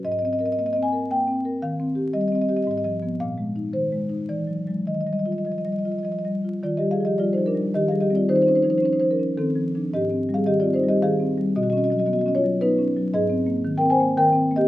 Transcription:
0.05 G#2 D#5
0.12 D#5
0.19 C4 D#5
0.25 D#5
0.33 D#5
0.39 A#4 D#5
0.46 D#5
0.53 D#5
0.58 A#3 D#5
0.66 D#5
0.73 C4 D#5
0.83 G#5
0.93 A#4
1.10 A#3 G5
1.28 C4
1.45 A#4
1.62 D#3 F5
1.80 C4
1.95 G4
2.13 G3 D#5
2.21 D#5
2.28 D#5
2.32 C4 D#5
2.41 D#5
2.49 G4 D#5
2.57 D#5
2.64 G#2 D#5
2.71 D#5
2.77 D#5
2.84 F3 D#5
3.02 F3 B3
3.20 A#2 F5
3.38 G#3
3.56 D#4
3.73 D#3 C5
3.92 G#3
4.10 D#4
4.29 E3 D5
4.47 F#3
4.68 F#3 G#3
4.87 D#3 D#5
4.94 D#5
5.01 D#5
5.07 G3 D#5
5.13 D#5
5.19 D#5
5.25 F4 D#5
5.32 D#5
5.38 D#5
5.45 F3 D#5
5.52 D#5
5.58 D#5
5.65 G3 D#5
5.72 D#5
5.79 D#5
5.85 F4 D#5
5.92 D#5
5.99 D#5
6.03 F3 D#5
6.12 D#5
6.19 D#5
6.25 G3 D#5
6.45 F4
6.63 D#3 F4 D5
6.77 G3 G4 D#5
6.91 G#4 F5
7.00 F3
7.05 G4 D#5
7.18 G3 F4 D5
7.33 D#4 C5
7.38 F3
7.46 D4 A#4
7.55 G3
7.74 D#3 G4 D#5
7.88 G3 G#4 F5
8.01 G4 D#5
8.10 G3 C4
8.15 F4 D5
8.29 D#3 D#4 C5
8.35 D#4 C5
8.42 D#4 C5
8.47 C#4 D#4 C5
8.55 D#4 C5
8.62 F3 D#4 C5
8.70 D#4 C5
8.78 D#4 C5
8.82 C#4 D#4 C5
8.93 D#4 C5
9.00 F3 D#4 C5
9.11 C#4 A#4
9.19 C#4
9.37 D#3 C4 A4
9.56 F3
9.75 F3 D4
9.93 G#2 G4 D#5
10.11 C4
10.29 G3
10.34 G#4 F5
10.46 D#3 G4 D#5
10.60 F4 D5
10.64 C4
10.74 D#4 C5
10.83 G3
10.89 G4 D#5
11.02 D#3 G#4 F5
11.20 C4
11.38 G3
11.56 B2 F#4 D#5
11.63 F#4 D#5
11.70 C#4 F#4 D#5
11.77 F#4 D#5
11.84 F#4 D#5
11.90 F#3 F#4 D#5
11.99 F#4 D#5
12.05 B3 F#4 D#5
12.13 F#4 D#5
12.19 F#4 D#5
12.26 C#4 F#4 D#5
12.35 F4 C#5
12.44 F#3
12.61 B3 D#4 B4
12.78 C#4
12.97 F#3
13.14 G#2 G#4 D#5
13.29 C4
13.47 A#3
13.65 D#3
13.78 C4 A#4 G5
13.90 C5 G#5
14.00 A#3
14.17 D#3 A#4 G5
14.33 C4
14.51 A#3
14.56 G4 D#5

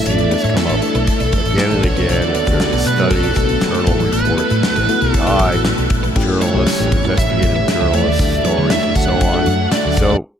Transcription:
Already playing: E3 A3 D4 E4 A4
0.06 A1 D5, closed hi-hat
0.19 muted clean electric guitar stroke, closed hi-hat
0.30 A3 B3 D4 E4 A4, closed hi-hat
0.42 A2 A3 C#5, closed hi-hat
0.57 A4, snare
0.69 A1 B3, closed hi-hat
0.82 A3 D4 E4 A4, muted clean electric guitar stroke, closed hi-hat
0.95 B1 B3, closed hi-hat
1.07 muted clean electric guitar stroke, kick, closed hi-hat
1.20 B1 D4, closed hi-hat
1.32 A3, kick, closed hi-hat
1.45 A1, closed hi-hat
1.58 A3, snare
1.71 A1, muted clean electric guitar stroke, closed hi-hat
1.83 B1 D3 F#3 B3 D4 F#4 A4 C#5, kick, closed hi-hat
1.96 C2 B3, closed hi-hat
2.09 B1 D5, closed hi-hat
2.22 muted clean electric guitar stroke, closed hi-hat
2.35 B3, closed hi-hat
2.47 D2 A3 B3 D4 F#4 G4, kick, closed hi-hat
2.54 A4
2.60 D5, snare
2.73 B1 B3, closed hi-hat
2.85 B2 B4, muted clean electric guitar stroke, closed hi-hat
2.98 B3, closed hi-hat
3.10 B1 A4, muted clean electric guitar stroke, kick, closed hi-hat
3.23 D4, closed hi-hat
3.36 B1 A3 B3 D4 F#4 A4, kick, closed hi-hat
3.49 closed hi-hat
3.61 snare
3.74 A3, closed hi-hat
3.87 A1 A3 B3 E4 A4, muted clean electric guitar stroke, kick, closed hi-hat
4.00 F#3, closed hi-hat
4.12 A1 B4, closed hi-hat
4.25 muted clean electric guitar stroke, closed hi-hat
4.37 A3 B3 E4 A4, closed hi-hat
4.50 A2 A3, closed hi-hat
4.63 snare
4.76 A1 B3, closed hi-hat
4.88 A3 B3 E4 F#4, muted clean electric guitar stroke, closed hi-hat
5.01 B1 B3, closed hi-hat
5.12 A4, muted clean electric guitar stroke, kick, closed hi-hat
5.27 B1 D4, closed hi-hat
5.39 A1 A3, kick, closed hi-hat
5.52 A1, closed hi-hat
5.65 A3, snare
5.78 B1, muted clean electric guitar stroke, closed hi-hat
5.90 A#1, kick, closed hi-hat
6.03 B3, closed hi-hat
6.15 A1 C#3 E3 G3 A3 C#4 E4 G4, kick, crash
6.41 G3 C#5, closed hi-hat
6.53 B1 A3 C#4 E4 G4, muted clean electric guitar stroke
6.67 A3, snare, closed hi-hat
6.79 A1 A3 C#4 E4 G4
6.92 A2, muted clean electric guitar stroke, kick, closed hi-hat
7.05 A3
7.17 A1 C#4 E5, kick, closed hi-hat
7.30 muted clean electric guitar stroke
7.43 A1, kick, closed hi-hat
7.56 B3
7.68 muted clean electric guitar stroke, snare, closed hi-hat
7.81 C#2 C#4
7.93 E2 A3 D5, closed hi-hat
8.07 D#2
8.19 D2 F#3 A3 D4 F#4 A4, kick, closed hi-hat
8.32 muted clean electric guitar stroke
8.45 F#3 C#5, closed hi-hat
8.57 D3 F#3
8.70 E5, snare, closed hi-hat
8.83 A3
8.95 D2 A3 D4 F#4 A4 F#5, muted clean electric guitar stroke, kick, closed hi-hat
9.08 B3
9.21 muted clean electric guitar stroke, kick, closed hi-hat
9.33 A3 D4 F#4 A4
9.46 F#2 F#3, closed hi-hat
9.72 A3 D5, snare, closed hi-hat
9.85 D2, muted clean electric guitar stroke
9.97 E2, kick, closed hi-hat
10.10 D#2 A3

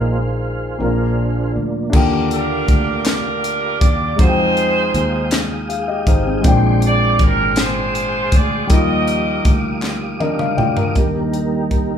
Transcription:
Already playing: A#1 A#2 F3 A#3 D#4 F4 G#4 A#4 C5 F5
0.78 A#1 A#2 F3 A#3 C4 D4 F4 A#4
0.86 D4
1.56 D2
1.90 D#2 D3 A#3 D4, kick, crash
1.94 F4 G4 F5 D6
2.31 D4 G4 A#4, closed hi-hat
2.68 D2, kick, closed hi-hat
3.05 D4 G4 A#4, snare, clap, closed hi-hat
3.44 closed hi-hat
3.81 D#2 D5, kick, closed hi-hat
4.16 F2 G#3 D#4 F4 G#4 C5 G5 D#6, kick, closed hi-hat
4.22 D#4 F#4 G#4
4.29 G5
4.57 closed hi-hat
4.94 D#2, closed hi-hat
5.31 snare, clap, closed hi-hat
5.69 G#4 F5, closed hi-hat
5.88 G4 D#5
6.06 G#1 D#4 C5, kick, closed hi-hat
6.26 C4 G#4
6.41 A#1 A#2 G#3 C4, kick, closed hi-hat
6.45 D4 G5 C6 D6
6.82 closed hi-hat
6.87 D5
7.19 G#1 A#4, kick, closed hi-hat
7.56 F4 G#4, snare, clap, closed hi-hat
7.60 C5
7.95 closed hi-hat
8.32 D2 D5, kick, closed hi-hat
8.67 D#2 F3 G3 A#3 D#4 G4 F5 D6 D#6, kick, closed hi-hat
8.72 F4 G4 A#4 D#5
9.08 closed hi-hat
9.45 D2, kick, closed hi-hat
9.83 snare, clap
10.20 D4 A#4 D#5, high tom
10.39 F5, mid tom
10.57 D2 F4 G4 D5 G5, mid tom
10.77 D4 A#4, floor tom
10.94 D#2 D#3 G3 A#3 D#4 G4 A#4, kick, closed hi-hat
11.33 closed hi-hat
11.71 A#4, kick, closed hi-hat

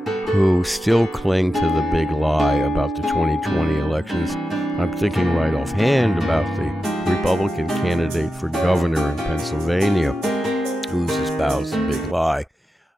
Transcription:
0.06 G3 B3 F#4 A4
0.27 B3 F#4 A4
0.89 D3 B3 F#4 A4
1.54 C4 D4 G#4
1.75 E3
2.39 D4 G#4
3.03 C4 D4 G#4
3.45 A2 G3 C4 D4
4.09 G3 C4 D4
4.29 E3
4.50 G3 C4 D4
5.15 C3 E3 A#3 C#4
5.78 E3 A#3 C#4
5.99 G2
6.20 E3 A#3 C#4
6.83 F3 G#3 D#4 G4, shaker
7.06 G#3 D#4 G4, shaker
7.26 F5, shaker
7.48 shaker
7.68 C3 G#3 D#4 G4, shaker
7.90 shaker
8.11 shaker
8.33 shaker
8.53 D#3 C#4 F4 G4 C#5, shaker
8.75 shaker
8.96 C#4 F4 G4, shaker
9.17 C#4 F4 G4, shaker
9.38 A#2, shaker
9.60 shaker
9.81 C#4 F4 G4, shaker
10.02 shaker
10.23 G#3 C4 G4 A#4 D#5, shaker
10.44 C4 G4 A#4, shaker
10.65 C5, shaker
10.87 shaker
11.08 D#3 C4 G4 A#4, shaker
11.29 shaker
11.50 D#4, shaker
11.71 D#3 A3 C4, shaker
11.92 F2, shaker

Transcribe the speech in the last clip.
who still cling to the big lie about the 2020 elections. I'm thinking right offhand about the Republican candidate for governor in Pennsylvania who's espoused the big lie.